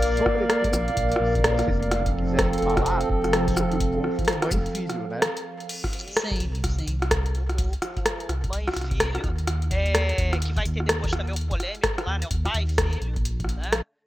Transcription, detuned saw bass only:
0, 0, Header, 1, 2, 480
1, 0, Start_track
1, 0, Tempo, 472441
1, 24, Time_signature, 4, 2, 24, 8
1, 14056, End_track
2, 0, Start_track
2, 0, Title_t, "Detuned saw bass"
2, 0, Program_c, 0, 39
2, 0, Note_on_c, 0, 34, 93
2, 211, Note_off_c, 0, 34, 0
2, 744, Note_on_c, 0, 34, 98
2, 917, Note_off_c, 0, 34, 0
2, 985, Note_on_c, 0, 34, 86
2, 1157, Note_off_c, 0, 34, 0
2, 1224, Note_on_c, 0, 34, 98
2, 1650, Note_off_c, 0, 34, 0
2, 1705, Note_on_c, 0, 29, 89
2, 2611, Note_off_c, 0, 29, 0
2, 2665, Note_on_c, 0, 29, 98
2, 3091, Note_off_c, 0, 29, 0
2, 3145, Note_on_c, 0, 29, 95
2, 4051, Note_off_c, 0, 29, 0
2, 4585, Note_on_c, 0, 29, 100
2, 4757, Note_off_c, 0, 29, 0
2, 6504, Note_on_c, 0, 36, 95
2, 6931, Note_off_c, 0, 36, 0
2, 6984, Note_on_c, 0, 36, 87
2, 7891, Note_off_c, 0, 36, 0
2, 8425, Note_on_c, 0, 36, 98
2, 8597, Note_off_c, 0, 36, 0
2, 8665, Note_on_c, 0, 36, 85
2, 8837, Note_off_c, 0, 36, 0
2, 8905, Note_on_c, 0, 36, 98
2, 9331, Note_off_c, 0, 36, 0
2, 9385, Note_on_c, 0, 39, 85
2, 10291, Note_off_c, 0, 39, 0
2, 10345, Note_on_c, 0, 39, 93
2, 10771, Note_off_c, 0, 39, 0
2, 10825, Note_on_c, 0, 39, 91
2, 11731, Note_off_c, 0, 39, 0
2, 12264, Note_on_c, 0, 39, 96
2, 12437, Note_off_c, 0, 39, 0
2, 12505, Note_on_c, 0, 39, 85
2, 12677, Note_off_c, 0, 39, 0
2, 12744, Note_on_c, 0, 39, 99
2, 13171, Note_off_c, 0, 39, 0
2, 13225, Note_on_c, 0, 34, 87
2, 14056, Note_off_c, 0, 34, 0
2, 14056, End_track
0, 0, End_of_file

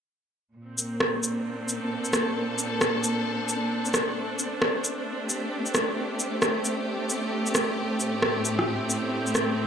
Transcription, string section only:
0, 0, Header, 1, 2, 480
1, 0, Start_track
1, 0, Tempo, 451128
1, 592, Time_signature, 4, 2, 24, 8
1, 10284, End_track
2, 0, Start_track
2, 0, Title_t, "String section"
2, 0, Program_c, 0, 48
2, 588, Note_on_c, 0, 46, 72
2, 687, Note_on_c, 0, 60, 60
2, 812, Note_on_c, 0, 58, 71
2, 1336, Note_on_c, 0, 62, 64
2, 1886, Note_on_c, 0, 69, 77
2, 4430, Note_off_c, 0, 46, 0
2, 4430, Note_off_c, 0, 58, 0
2, 4430, Note_on_c, 0, 57, 77
2, 5062, Note_off_c, 0, 69, 0
2, 5513, Note_on_c, 0, 67, 69
2, 5826, Note_off_c, 0, 60, 0
2, 8271, Note_on_c, 0, 45, 78
2, 8741, Note_on_c, 0, 60, 76
2, 8777, Note_on_c, 0, 64, 61
2, 9828, Note_off_c, 0, 62, 0
2, 10284, Note_off_c, 0, 45, 0
2, 10284, Note_off_c, 0, 57, 0
2, 10284, Note_off_c, 0, 60, 0
2, 10284, Note_off_c, 0, 64, 0
2, 10284, Note_off_c, 0, 67, 0
2, 10284, End_track
0, 0, End_of_file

